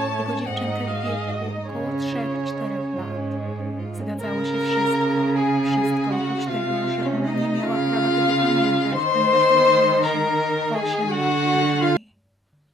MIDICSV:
0, 0, Header, 1, 5, 480
1, 0, Start_track
1, 0, Key_signature, -5, "major"
1, 0, Tempo, 791557
1, 525, Tempo, 834492
1, 1002, Time_signature, 6, 3, 24, 8
1, 2445, Tempo, 761421
1, 4365, Tempo, 808625
1, 4845, Tempo, 874636
1, 5325, Tempo, 749064
1, 5805, Tempo, 711744
1, 7348, End_track
2, 0, Start_track
2, 0, Title_t, "Violin"
2, 0, Program_c, 0, 40
2, 0, Note_on_c, 0, 81, 102
2, 284, Note_on_c, 0, 78, 84
2, 293, Note_off_c, 0, 81, 0
2, 531, Note_on_c, 0, 77, 81
2, 540, Note_off_c, 0, 78, 0
2, 768, Note_on_c, 0, 75, 69
2, 776, Note_off_c, 0, 77, 0
2, 1005, Note_off_c, 0, 75, 0
2, 1008, Note_on_c, 0, 73, 70
2, 1722, Note_off_c, 0, 73, 0
2, 2444, Note_on_c, 0, 82, 105
2, 3177, Note_on_c, 0, 80, 93
2, 3187, Note_off_c, 0, 82, 0
2, 3651, Note_on_c, 0, 78, 92
2, 3660, Note_off_c, 0, 80, 0
2, 3877, Note_off_c, 0, 78, 0
2, 3881, Note_on_c, 0, 77, 94
2, 4248, Note_on_c, 0, 73, 83
2, 4257, Note_off_c, 0, 77, 0
2, 4355, Note_off_c, 0, 73, 0
2, 4359, Note_on_c, 0, 75, 96
2, 4592, Note_on_c, 0, 77, 125
2, 4601, Note_off_c, 0, 75, 0
2, 5322, Note_on_c, 0, 84, 127
2, 5331, Note_off_c, 0, 77, 0
2, 6044, Note_on_c, 0, 82, 104
2, 6054, Note_off_c, 0, 84, 0
2, 6522, Note_off_c, 0, 82, 0
2, 6526, Note_on_c, 0, 80, 103
2, 6772, Note_on_c, 0, 78, 126
2, 6782, Note_off_c, 0, 80, 0
2, 7248, Note_on_c, 0, 77, 110
2, 7258, Note_off_c, 0, 78, 0
2, 7348, Note_off_c, 0, 77, 0
2, 7348, End_track
3, 0, Start_track
3, 0, Title_t, "Viola"
3, 0, Program_c, 1, 41
3, 0, Note_on_c, 1, 73, 76
3, 281, Note_on_c, 1, 75, 72
3, 290, Note_off_c, 1, 73, 0
3, 993, Note_off_c, 1, 75, 0
3, 996, Note_on_c, 1, 73, 68
3, 2068, Note_off_c, 1, 73, 0
3, 2443, Note_on_c, 1, 70, 97
3, 3176, Note_on_c, 1, 68, 73
3, 3186, Note_off_c, 1, 70, 0
3, 3648, Note_on_c, 1, 66, 75
3, 3658, Note_off_c, 1, 68, 0
3, 3879, Note_on_c, 1, 65, 75
3, 3889, Note_off_c, 1, 66, 0
3, 4239, Note_on_c, 1, 61, 74
3, 4249, Note_off_c, 1, 65, 0
3, 4364, Note_on_c, 1, 63, 88
3, 4373, Note_off_c, 1, 61, 0
3, 4593, Note_on_c, 1, 65, 82
3, 4602, Note_off_c, 1, 63, 0
3, 5316, Note_on_c, 1, 72, 98
3, 5324, Note_off_c, 1, 65, 0
3, 6036, Note_on_c, 1, 70, 88
3, 6046, Note_off_c, 1, 72, 0
3, 6521, Note_on_c, 1, 68, 86
3, 6531, Note_off_c, 1, 70, 0
3, 6757, Note_off_c, 1, 68, 0
3, 6761, Note_on_c, 1, 66, 101
3, 7240, Note_on_c, 1, 65, 101
3, 7251, Note_off_c, 1, 66, 0
3, 7348, Note_off_c, 1, 65, 0
3, 7348, End_track
4, 0, Start_track
4, 0, Title_t, "Violin"
4, 0, Program_c, 2, 40
4, 47, Note_on_c, 2, 57, 51
4, 158, Note_on_c, 2, 61, 58
4, 167, Note_off_c, 2, 57, 0
4, 274, Note_off_c, 2, 61, 0
4, 277, Note_on_c, 2, 60, 59
4, 410, Note_on_c, 2, 63, 53
4, 419, Note_off_c, 2, 60, 0
4, 528, Note_on_c, 2, 66, 54
4, 537, Note_off_c, 2, 63, 0
4, 643, Note_on_c, 2, 68, 49
4, 651, Note_off_c, 2, 66, 0
4, 768, Note_on_c, 2, 66, 51
4, 776, Note_off_c, 2, 68, 0
4, 884, Note_on_c, 2, 63, 53
4, 892, Note_off_c, 2, 66, 0
4, 997, Note_off_c, 2, 63, 0
4, 1001, Note_on_c, 2, 56, 50
4, 1126, Note_on_c, 2, 61, 50
4, 1135, Note_off_c, 2, 56, 0
4, 1251, Note_on_c, 2, 65, 50
4, 1260, Note_off_c, 2, 61, 0
4, 1373, Note_on_c, 2, 61, 49
4, 1382, Note_off_c, 2, 65, 0
4, 1498, Note_on_c, 2, 56, 45
4, 1506, Note_off_c, 2, 61, 0
4, 1613, Note_on_c, 2, 61, 54
4, 1622, Note_off_c, 2, 56, 0
4, 1731, Note_on_c, 2, 65, 53
4, 1739, Note_off_c, 2, 61, 0
4, 1852, Note_on_c, 2, 61, 50
4, 1860, Note_off_c, 2, 65, 0
4, 1967, Note_on_c, 2, 56, 48
4, 1975, Note_off_c, 2, 61, 0
4, 2090, Note_on_c, 2, 61, 46
4, 2099, Note_off_c, 2, 56, 0
4, 2206, Note_on_c, 2, 65, 46
4, 2214, Note_off_c, 2, 61, 0
4, 2326, Note_on_c, 2, 61, 56
4, 2335, Note_off_c, 2, 65, 0
4, 2442, Note_off_c, 2, 61, 0
4, 2445, Note_on_c, 2, 70, 89
4, 3153, Note_off_c, 2, 70, 0
4, 3177, Note_on_c, 2, 68, 73
4, 3644, Note_on_c, 2, 66, 74
4, 3654, Note_off_c, 2, 68, 0
4, 3880, Note_on_c, 2, 65, 72
4, 3889, Note_off_c, 2, 66, 0
4, 4241, Note_on_c, 2, 61, 66
4, 4251, Note_off_c, 2, 65, 0
4, 4363, Note_on_c, 2, 63, 68
4, 4372, Note_off_c, 2, 61, 0
4, 4596, Note_on_c, 2, 65, 86
4, 4605, Note_off_c, 2, 63, 0
4, 5323, Note_on_c, 2, 72, 112
4, 5332, Note_off_c, 2, 65, 0
4, 6039, Note_off_c, 2, 72, 0
4, 6043, Note_on_c, 2, 70, 86
4, 6529, Note_on_c, 2, 68, 92
4, 6539, Note_off_c, 2, 70, 0
4, 6772, Note_on_c, 2, 66, 98
4, 6782, Note_off_c, 2, 68, 0
4, 7250, Note_on_c, 2, 65, 92
4, 7260, Note_off_c, 2, 66, 0
4, 7348, Note_off_c, 2, 65, 0
4, 7348, End_track
5, 0, Start_track
5, 0, Title_t, "Cello"
5, 0, Program_c, 3, 42
5, 0, Note_on_c, 3, 45, 70
5, 163, Note_off_c, 3, 45, 0
5, 283, Note_on_c, 3, 44, 64
5, 879, Note_off_c, 3, 44, 0
5, 996, Note_on_c, 3, 49, 57
5, 1611, Note_off_c, 3, 49, 0
5, 1730, Note_on_c, 3, 44, 64
5, 2329, Note_off_c, 3, 44, 0
5, 2440, Note_on_c, 3, 49, 77
5, 3881, Note_on_c, 3, 48, 71
5, 3890, Note_off_c, 3, 49, 0
5, 4588, Note_off_c, 3, 48, 0
5, 4592, Note_on_c, 3, 49, 78
5, 5316, Note_on_c, 3, 51, 78
5, 5325, Note_off_c, 3, 49, 0
5, 6760, Note_off_c, 3, 51, 0
5, 6764, Note_on_c, 3, 50, 84
5, 7348, Note_off_c, 3, 50, 0
5, 7348, End_track
0, 0, End_of_file